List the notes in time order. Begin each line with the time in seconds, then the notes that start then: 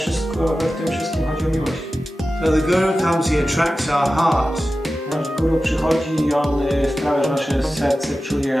0.07 F1 G#3 F4 G4 A#4, kick, closed hi-hat
0.34 F1 G#4, kick, closed hi-hat
0.47 closed hi-hat
0.60 F1 C5, snare, closed hi-hat
0.87 F2 F5, closed hi-hat
1.00 closed hi-hat
1.13 F1 D#5, kick, closed hi-hat
1.40 F1, kick, closed hi-hat
1.53 F1, closed hi-hat
1.66 F1, snare, closed hi-hat
1.93 F1, closed hi-hat
2.06 closed hi-hat
2.19 F1 G#3 F4 G4 F5, kick, closed hi-hat
2.46 F1 D#5, kick, closed hi-hat
2.59 closed hi-hat
2.72 F1 F5, snare, closed hi-hat
2.99 F2 G#5, closed hi-hat
3.12 closed hi-hat
3.25 F1 F5, kick, closed hi-hat
3.39 F2
3.52 F1, closed hi-hat
3.66 closed hi-hat
3.79 F1, snare, closed hi-hat
4.05 C#2, closed hi-hat
4.18 closed hi-hat
4.32 D#2 C4 D#4 G4 A#4, kick, closed hi-hat
4.58 D#2 G#4, kick, closed hi-hat
4.72 closed hi-hat
4.85 D#2 C5, snare, closed hi-hat
5.12 D#3 D#5, closed hi-hat
5.25 closed hi-hat
5.38 D#2 C5, kick, closed hi-hat
5.64 D#2, kick, closed hi-hat
5.78 D#2, closed hi-hat
5.91 D#2, snare, closed hi-hat
6.18 D#2, closed hi-hat
6.31 closed hi-hat
6.44 D#2 C4 D#4 G4, kick, closed hi-hat
6.71 D#2, kick, closed hi-hat
6.84 closed hi-hat
6.97 D#2, snare, closed hi-hat
7.24 D#3, closed hi-hat
7.37 closed hi-hat
7.50 D#2, kick, closed hi-hat
7.64 D#3
7.77 D#2, closed hi-hat
7.90 closed hi-hat
8.03 D#2, snare, closed hi-hat
8.30 C#2, closed hi-hat
8.43 closed hi-hat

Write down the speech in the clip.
wszystko, we w tym wszystkim chodzi o miłość. So the guru comes, he attracts our heart. Ponieważ guru przychodzi i on y, sprawia, że nasze serce czuje